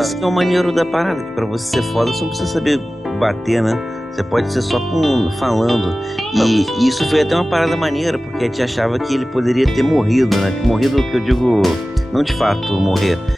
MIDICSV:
0, 0, Header, 1, 4, 480
1, 0, Start_track
1, 0, Key_signature, 0, "minor"
1, 0, Tempo, 660066
1, 1258, Time_signature, 4, 2, 24, 8
1, 9712, End_track
2, 0, Start_track
2, 0, Title_t, "Clean electric guitar"
2, 0, Program_c, 0, 27
2, 0, Note_on_c, 0, 62, 63
2, 296, Note_off_c, 0, 62, 0
2, 299, Note_on_c, 0, 64, 66
2, 1229, Note_off_c, 0, 64, 0
2, 1262, Note_on_c, 0, 64, 90
2, 1502, Note_off_c, 0, 64, 0
2, 1505, Note_on_c, 0, 69, 77
2, 2913, Note_off_c, 0, 69, 0
2, 3422, Note_on_c, 0, 65, 62
2, 3657, Note_off_c, 0, 65, 0
2, 3660, Note_on_c, 0, 67, 59
2, 4131, Note_off_c, 0, 67, 0
2, 4140, Note_on_c, 0, 67, 63
2, 4495, Note_off_c, 0, 67, 0
2, 4498, Note_on_c, 0, 69, 76
2, 4855, Note_off_c, 0, 69, 0
2, 4857, Note_on_c, 0, 71, 78
2, 5088, Note_off_c, 0, 71, 0
2, 5091, Note_on_c, 0, 67, 83
2, 5579, Note_on_c, 0, 64, 58
2, 5590, Note_off_c, 0, 67, 0
2, 6511, Note_off_c, 0, 64, 0
2, 7038, Note_on_c, 0, 64, 77
2, 7504, Note_off_c, 0, 64, 0
2, 7507, Note_on_c, 0, 62, 64
2, 7981, Note_off_c, 0, 62, 0
2, 7984, Note_on_c, 0, 64, 62
2, 8912, Note_off_c, 0, 64, 0
2, 8944, Note_on_c, 0, 64, 91
2, 9180, Note_off_c, 0, 64, 0
2, 9183, Note_on_c, 0, 69, 81
2, 9712, Note_off_c, 0, 69, 0
2, 9712, End_track
3, 0, Start_track
3, 0, Title_t, "Grand piano"
3, 0, Program_c, 1, 0
3, 0, Control_c, 1, 64, 127
3, 0, Note_on_c, 1, 33, 45
3, 0, Note_on_c, 1, 45, 49
3, 0, Note_on_c, 1, 60, 53
3, 0, Note_on_c, 1, 64, 46
3, 0, Note_on_c, 1, 69, 61
3, 200, Note_off_c, 1, 60, 0
3, 202, Note_off_c, 1, 64, 0
3, 203, Note_off_c, 1, 69, 0
3, 299, Note_on_c, 1, 60, 56
3, 301, Note_on_c, 1, 64, 54
3, 304, Note_on_c, 1, 67, 64
3, 680, Note_off_c, 1, 60, 0
3, 681, Note_off_c, 1, 64, 0
3, 683, Note_off_c, 1, 67, 0
3, 776, Note_on_c, 1, 60, 59
3, 780, Note_on_c, 1, 64, 49
3, 783, Note_on_c, 1, 69, 65
3, 1158, Note_off_c, 1, 60, 0
3, 1161, Note_off_c, 1, 64, 0
3, 1162, Note_off_c, 1, 69, 0
3, 1227, Note_off_c, 1, 33, 0
3, 1228, Note_off_c, 1, 45, 0
3, 1256, Note_on_c, 1, 33, 42
3, 1257, Note_on_c, 1, 60, 52
3, 1257, Note_on_c, 1, 64, 47
3, 1258, Note_on_c, 1, 45, 51
3, 1261, Note_on_c, 1, 69, 57
3, 1639, Note_off_c, 1, 60, 0
3, 1639, Note_off_c, 1, 64, 0
3, 1641, Note_off_c, 1, 69, 0
3, 1738, Note_on_c, 1, 60, 51
3, 1740, Note_on_c, 1, 64, 52
3, 1742, Note_on_c, 1, 69, 59
3, 2120, Note_off_c, 1, 60, 0
3, 2120, Note_off_c, 1, 64, 0
3, 2122, Note_off_c, 1, 69, 0
3, 2215, Note_on_c, 1, 60, 63
3, 2219, Note_on_c, 1, 64, 61
3, 2220, Note_on_c, 1, 67, 76
3, 2598, Note_off_c, 1, 60, 0
3, 2600, Note_off_c, 1, 64, 0
3, 2601, Note_off_c, 1, 67, 0
3, 2698, Note_on_c, 1, 60, 69
3, 2700, Note_on_c, 1, 64, 66
3, 2705, Note_on_c, 1, 69, 79
3, 3080, Note_off_c, 1, 60, 0
3, 3081, Note_off_c, 1, 64, 0
3, 3083, Note_off_c, 1, 69, 0
3, 3148, Note_off_c, 1, 33, 0
3, 3149, Note_off_c, 1, 45, 0
3, 3178, Note_on_c, 1, 62, 66
3, 3178, Note_on_c, 1, 64, 58
3, 3181, Note_on_c, 1, 31, 54
3, 3181, Note_on_c, 1, 43, 58
3, 3185, Note_on_c, 1, 67, 76
3, 3188, Control_c, 1, 64, 0
3, 3335, Control_c, 1, 64, 127
3, 3560, Note_off_c, 1, 62, 0
3, 3560, Note_off_c, 1, 64, 0
3, 3563, Note_off_c, 1, 67, 0
3, 3660, Note_on_c, 1, 62, 54
3, 3661, Note_on_c, 1, 64, 49
3, 3662, Note_on_c, 1, 66, 50
3, 3708, Note_off_c, 1, 66, 0
3, 3710, Note_on_c, 1, 67, 64
3, 4041, Note_off_c, 1, 62, 0
3, 4042, Note_off_c, 1, 64, 0
3, 4066, Note_off_c, 1, 67, 0
3, 4138, Note_on_c, 1, 62, 53
3, 4143, Note_on_c, 1, 64, 58
3, 4144, Note_on_c, 1, 69, 70
3, 4521, Note_off_c, 1, 62, 0
3, 4523, Note_off_c, 1, 64, 0
3, 4523, Note_off_c, 1, 69, 0
3, 4621, Note_on_c, 1, 62, 63
3, 4627, Note_on_c, 1, 64, 54
3, 4627, Note_on_c, 1, 67, 69
3, 5002, Note_off_c, 1, 62, 0
3, 5005, Note_off_c, 1, 64, 0
3, 5005, Note_off_c, 1, 67, 0
3, 5072, Note_off_c, 1, 31, 0
3, 5072, Note_off_c, 1, 43, 0
3, 5100, Note_on_c, 1, 31, 46
3, 5101, Note_on_c, 1, 62, 60
3, 5101, Note_on_c, 1, 64, 54
3, 5102, Note_on_c, 1, 43, 46
3, 5103, Note_on_c, 1, 67, 60
3, 5482, Note_off_c, 1, 62, 0
3, 5482, Note_off_c, 1, 64, 0
3, 5483, Note_off_c, 1, 67, 0
3, 5581, Note_on_c, 1, 62, 56
3, 5584, Note_on_c, 1, 64, 50
3, 5587, Note_on_c, 1, 67, 64
3, 5962, Note_off_c, 1, 62, 0
3, 5964, Note_off_c, 1, 64, 0
3, 5965, Note_off_c, 1, 67, 0
3, 6058, Note_on_c, 1, 62, 57
3, 6062, Note_on_c, 1, 64, 52
3, 6064, Note_on_c, 1, 67, 62
3, 6441, Note_off_c, 1, 62, 0
3, 6443, Note_off_c, 1, 64, 0
3, 6444, Note_off_c, 1, 67, 0
3, 6539, Note_on_c, 1, 62, 67
3, 6543, Note_on_c, 1, 64, 64
3, 6545, Note_on_c, 1, 69, 81
3, 6922, Note_off_c, 1, 62, 0
3, 6923, Note_off_c, 1, 64, 0
3, 6924, Note_off_c, 1, 69, 0
3, 6992, Note_off_c, 1, 31, 0
3, 6992, Note_off_c, 1, 43, 0
3, 7022, Note_on_c, 1, 33, 46
3, 7022, Note_on_c, 1, 60, 54
3, 7024, Note_on_c, 1, 64, 50
3, 7025, Note_on_c, 1, 45, 46
3, 7027, Note_on_c, 1, 69, 57
3, 7030, Control_c, 1, 64, 0
3, 7146, Control_c, 1, 64, 127
3, 7403, Note_off_c, 1, 60, 0
3, 7404, Note_off_c, 1, 64, 0
3, 7405, Note_off_c, 1, 69, 0
3, 7503, Note_on_c, 1, 60, 59
3, 7503, Note_on_c, 1, 64, 52
3, 7509, Note_on_c, 1, 71, 65
3, 7883, Note_off_c, 1, 60, 0
3, 7883, Note_off_c, 1, 64, 0
3, 7886, Note_off_c, 1, 71, 0
3, 7984, Note_on_c, 1, 60, 59
3, 7985, Note_on_c, 1, 64, 54
3, 7989, Note_on_c, 1, 67, 63
3, 8363, Note_off_c, 1, 60, 0
3, 8364, Note_off_c, 1, 64, 0
3, 8366, Note_off_c, 1, 67, 0
3, 8461, Note_on_c, 1, 60, 57
3, 8464, Note_on_c, 1, 64, 51
3, 8466, Note_on_c, 1, 69, 62
3, 8842, Note_off_c, 1, 60, 0
3, 8843, Note_off_c, 1, 64, 0
3, 8844, Note_off_c, 1, 69, 0
3, 8911, Note_off_c, 1, 33, 0
3, 8913, Note_off_c, 1, 45, 0
3, 8940, Note_on_c, 1, 60, 56
3, 8941, Note_on_c, 1, 45, 50
3, 8943, Note_on_c, 1, 33, 44
3, 8943, Note_on_c, 1, 64, 45
3, 8946, Note_on_c, 1, 71, 61
3, 9321, Note_off_c, 1, 60, 0
3, 9322, Note_off_c, 1, 64, 0
3, 9324, Note_off_c, 1, 71, 0
3, 9421, Note_on_c, 1, 60, 52
3, 9421, Note_on_c, 1, 64, 55
3, 9421, Note_on_c, 1, 69, 64
3, 9712, Note_off_c, 1, 33, 0
3, 9712, Note_off_c, 1, 45, 0
3, 9712, Note_off_c, 1, 60, 0
3, 9712, Note_off_c, 1, 64, 0
3, 9712, Note_off_c, 1, 69, 0
3, 9712, End_track
4, 0, Start_track
4, 0, Title_t, "Drums"
4, 7021, Note_on_c, 9, 36, 78
4, 7094, Note_off_c, 9, 36, 0
4, 7501, Note_on_c, 9, 38, 79
4, 7508, Note_on_c, 9, 39, 69
4, 7573, Note_off_c, 9, 38, 0
4, 7581, Note_off_c, 9, 39, 0
4, 7742, Note_on_c, 9, 36, 71
4, 7815, Note_off_c, 9, 36, 0
4, 7865, Note_on_c, 9, 38, 28
4, 7937, Note_off_c, 9, 38, 0
4, 7983, Note_on_c, 9, 36, 66
4, 8056, Note_off_c, 9, 36, 0
4, 8226, Note_on_c, 9, 36, 83
4, 8298, Note_off_c, 9, 36, 0
4, 8463, Note_on_c, 9, 38, 84
4, 8471, Note_on_c, 9, 39, 70
4, 8536, Note_off_c, 9, 38, 0
4, 8544, Note_off_c, 9, 39, 0
4, 8703, Note_on_c, 9, 36, 76
4, 8776, Note_off_c, 9, 36, 0
4, 8942, Note_on_c, 9, 36, 81
4, 9015, Note_off_c, 9, 36, 0
4, 9422, Note_on_c, 9, 38, 87
4, 9429, Note_on_c, 9, 39, 63
4, 9494, Note_off_c, 9, 38, 0
4, 9502, Note_off_c, 9, 39, 0
4, 9660, Note_on_c, 9, 36, 66
4, 9712, Note_off_c, 9, 36, 0
4, 9712, End_track
0, 0, End_of_file